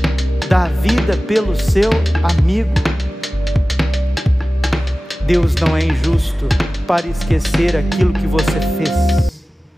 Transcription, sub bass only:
0, 0, Header, 1, 2, 480
1, 0, Start_track
1, 0, Key_signature, -3, "minor"
1, 0, Tempo, 468750
1, 522, Time_signature, 4, 2, 24, 8
1, 9513, End_track
2, 0, Start_track
2, 0, Title_t, "Sub bass"
2, 0, Program_c, 0, 38
2, 0, Note_on_c, 0, 36, 96
2, 409, Note_off_c, 0, 36, 0
2, 522, Note_on_c, 0, 36, 92
2, 1230, Note_off_c, 0, 36, 0
2, 1479, Note_on_c, 0, 31, 96
2, 1949, Note_off_c, 0, 31, 0
2, 1960, Note_on_c, 0, 39, 102
2, 2430, Note_off_c, 0, 39, 0
2, 2443, Note_on_c, 0, 36, 93
2, 3151, Note_off_c, 0, 36, 0
2, 3401, Note_on_c, 0, 31, 82
2, 3769, Note_off_c, 0, 31, 0
2, 3790, Note_on_c, 0, 36, 99
2, 4251, Note_off_c, 0, 36, 0
2, 4364, Note_on_c, 0, 36, 98
2, 5071, Note_off_c, 0, 36, 0
2, 5320, Note_on_c, 0, 31, 93
2, 5559, Note_on_c, 0, 39, 89
2, 5574, Note_off_c, 0, 31, 0
2, 6040, Note_on_c, 0, 36, 99
2, 6056, Note_off_c, 0, 39, 0
2, 6266, Note_off_c, 0, 36, 0
2, 6279, Note_on_c, 0, 31, 98
2, 6989, Note_off_c, 0, 31, 0
2, 7240, Note_on_c, 0, 26, 80
2, 7609, Note_off_c, 0, 26, 0
2, 7628, Note_on_c, 0, 31, 102
2, 8089, Note_off_c, 0, 31, 0
2, 8202, Note_on_c, 0, 31, 95
2, 8910, Note_off_c, 0, 31, 0
2, 9165, Note_on_c, 0, 38, 93
2, 9513, Note_off_c, 0, 38, 0
2, 9513, End_track
0, 0, End_of_file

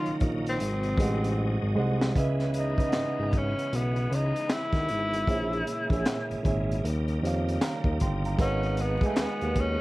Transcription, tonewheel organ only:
0, 0, Header, 1, 2, 480
1, 0, Start_track
1, 0, Key_signature, 4, "minor"
1, 0, Tempo, 779221
1, 1329, Time_signature, 4, 2, 24, 8
1, 6039, End_track
2, 0, Start_track
2, 0, Title_t, "Tonewheel organ"
2, 0, Program_c, 0, 16
2, 0, Note_on_c, 0, 49, 69
2, 0, Note_on_c, 0, 54, 68
2, 0, Note_on_c, 0, 58, 60
2, 0, Note_on_c, 0, 63, 77
2, 343, Note_off_c, 0, 49, 0
2, 358, Note_on_c, 0, 56, 68
2, 359, Note_off_c, 0, 58, 0
2, 359, Note_on_c, 0, 48, 75
2, 1305, Note_off_c, 0, 54, 0
2, 1309, Note_off_c, 0, 63, 0
2, 1314, Note_off_c, 0, 48, 0
2, 1314, Note_off_c, 0, 56, 0
2, 1328, Note_on_c, 0, 52, 67
2, 1329, Note_on_c, 0, 49, 58
2, 1329, Note_on_c, 0, 59, 53
2, 1332, Note_on_c, 0, 56, 50
2, 3230, Note_off_c, 0, 59, 0
2, 3231, Note_off_c, 0, 56, 0
2, 3255, Note_on_c, 0, 56, 56
2, 3256, Note_on_c, 0, 58, 53
2, 4184, Note_off_c, 0, 52, 0
2, 4202, Note_off_c, 0, 56, 0
2, 4203, Note_off_c, 0, 58, 0
2, 4209, Note_on_c, 0, 55, 57
2, 4209, Note_on_c, 0, 63, 71
2, 4211, Note_on_c, 0, 58, 62
2, 5144, Note_off_c, 0, 49, 0
2, 5159, Note_off_c, 0, 55, 0
2, 5159, Note_off_c, 0, 63, 0
2, 5160, Note_off_c, 0, 58, 0
2, 5166, Note_on_c, 0, 56, 59
2, 5167, Note_on_c, 0, 51, 62
2, 5168, Note_on_c, 0, 66, 65
2, 5170, Note_on_c, 0, 59, 56
2, 6039, Note_off_c, 0, 51, 0
2, 6039, Note_off_c, 0, 56, 0
2, 6039, Note_off_c, 0, 59, 0
2, 6039, Note_off_c, 0, 66, 0
2, 6039, End_track
0, 0, End_of_file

